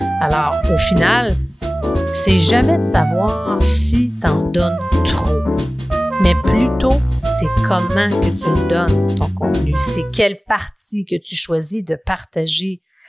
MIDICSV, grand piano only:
0, 0, Header, 1, 2, 480
1, 0, Start_track
1, 0, Tempo, 329852
1, 917, Time_signature, 4, 2, 24, 8
1, 14879, End_track
2, 0, Start_track
2, 0, Title_t, "Grand piano"
2, 0, Program_c, 0, 0
2, 1376, Note_on_c, 0, 57, 59
2, 1386, Note_on_c, 0, 62, 47
2, 1391, Note_on_c, 0, 60, 47
2, 1398, Note_on_c, 0, 64, 50
2, 1402, Note_on_c, 0, 66, 62
2, 1654, Note_off_c, 0, 57, 0
2, 1659, Note_off_c, 0, 62, 0
2, 1662, Note_off_c, 0, 60, 0
2, 1665, Note_off_c, 0, 64, 0
2, 1667, Note_off_c, 0, 66, 0
2, 2654, Note_on_c, 0, 57, 61
2, 2658, Note_on_c, 0, 61, 52
2, 2661, Note_on_c, 0, 59, 53
2, 2671, Note_on_c, 0, 64, 51
2, 2674, Note_on_c, 0, 66, 62
2, 2821, Note_off_c, 0, 57, 0
2, 2823, Note_off_c, 0, 61, 0
2, 2825, Note_off_c, 0, 59, 0
2, 2830, Note_off_c, 0, 64, 0
2, 2831, Note_off_c, 0, 66, 0
2, 3594, Note_on_c, 0, 57, 80
2, 3607, Note_on_c, 0, 59, 73
2, 3614, Note_on_c, 0, 61, 69
2, 3614, Note_on_c, 0, 64, 68
2, 3621, Note_on_c, 0, 67, 86
2, 4234, Note_off_c, 0, 57, 0
2, 4241, Note_off_c, 0, 59, 0
2, 4244, Note_off_c, 0, 61, 0
2, 4245, Note_off_c, 0, 64, 0
2, 4248, Note_off_c, 0, 67, 0
2, 5026, Note_on_c, 0, 55, 66
2, 5036, Note_on_c, 0, 62, 58
2, 5038, Note_on_c, 0, 59, 59
2, 5050, Note_on_c, 0, 64, 59
2, 5059, Note_on_c, 0, 66, 64
2, 5209, Note_off_c, 0, 55, 0
2, 5214, Note_off_c, 0, 62, 0
2, 5215, Note_off_c, 0, 59, 0
2, 5221, Note_off_c, 0, 64, 0
2, 5225, Note_off_c, 0, 66, 0
2, 6189, Note_on_c, 0, 55, 62
2, 6195, Note_on_c, 0, 59, 60
2, 6202, Note_on_c, 0, 61, 61
2, 6212, Note_on_c, 0, 69, 69
2, 6213, Note_on_c, 0, 64, 58
2, 6464, Note_off_c, 0, 55, 0
2, 6467, Note_off_c, 0, 59, 0
2, 6471, Note_off_c, 0, 61, 0
2, 6475, Note_off_c, 0, 69, 0
2, 6476, Note_off_c, 0, 64, 0
2, 7158, Note_on_c, 0, 54, 56
2, 7163, Note_on_c, 0, 60, 55
2, 7167, Note_on_c, 0, 62, 55
2, 7179, Note_on_c, 0, 64, 55
2, 7185, Note_on_c, 0, 69, 59
2, 7429, Note_off_c, 0, 54, 0
2, 7431, Note_off_c, 0, 60, 0
2, 7433, Note_off_c, 0, 62, 0
2, 7439, Note_off_c, 0, 64, 0
2, 7443, Note_off_c, 0, 69, 0
2, 7933, Note_on_c, 0, 54, 69
2, 7937, Note_on_c, 0, 60, 66
2, 7946, Note_on_c, 0, 62, 67
2, 7954, Note_on_c, 0, 64, 58
2, 7966, Note_on_c, 0, 69, 70
2, 8103, Note_off_c, 0, 54, 0
2, 8105, Note_off_c, 0, 60, 0
2, 8110, Note_off_c, 0, 62, 0
2, 8114, Note_off_c, 0, 64, 0
2, 8120, Note_off_c, 0, 69, 0
2, 9368, Note_on_c, 0, 54, 79
2, 9376, Note_on_c, 0, 63, 67
2, 9386, Note_on_c, 0, 60, 74
2, 9395, Note_on_c, 0, 65, 71
2, 9397, Note_on_c, 0, 69, 81
2, 10002, Note_off_c, 0, 54, 0
2, 10006, Note_off_c, 0, 63, 0
2, 10011, Note_off_c, 0, 60, 0
2, 10015, Note_off_c, 0, 65, 0
2, 10016, Note_off_c, 0, 69, 0
2, 11802, Note_on_c, 0, 55, 80
2, 11804, Note_on_c, 0, 59, 70
2, 11813, Note_on_c, 0, 61, 71
2, 11816, Note_on_c, 0, 64, 72
2, 11827, Note_on_c, 0, 69, 87
2, 11956, Note_off_c, 0, 55, 0
2, 11957, Note_off_c, 0, 59, 0
2, 11961, Note_off_c, 0, 61, 0
2, 11963, Note_off_c, 0, 64, 0
2, 11968, Note_off_c, 0, 69, 0
2, 12282, Note_on_c, 0, 55, 60
2, 12289, Note_on_c, 0, 59, 58
2, 12294, Note_on_c, 0, 61, 52
2, 12298, Note_on_c, 0, 64, 55
2, 12305, Note_on_c, 0, 66, 72
2, 12896, Note_off_c, 0, 55, 0
2, 12900, Note_off_c, 0, 59, 0
2, 12903, Note_off_c, 0, 61, 0
2, 12905, Note_off_c, 0, 64, 0
2, 12908, Note_off_c, 0, 66, 0
2, 12932, Note_on_c, 0, 55, 60
2, 12938, Note_on_c, 0, 59, 54
2, 12945, Note_on_c, 0, 61, 51
2, 12953, Note_on_c, 0, 67, 72
2, 12955, Note_on_c, 0, 64, 54
2, 13193, Note_off_c, 0, 55, 0
2, 13196, Note_off_c, 0, 59, 0
2, 13199, Note_off_c, 0, 61, 0
2, 13204, Note_off_c, 0, 64, 0
2, 13204, Note_off_c, 0, 67, 0
2, 13711, Note_on_c, 0, 54, 66
2, 13712, Note_on_c, 0, 58, 68
2, 13725, Note_on_c, 0, 64, 67
2, 13730, Note_on_c, 0, 61, 67
2, 13734, Note_on_c, 0, 66, 78
2, 13868, Note_off_c, 0, 54, 0
2, 13869, Note_off_c, 0, 58, 0
2, 13876, Note_off_c, 0, 64, 0
2, 13878, Note_off_c, 0, 61, 0
2, 13880, Note_off_c, 0, 66, 0
2, 14879, End_track
0, 0, End_of_file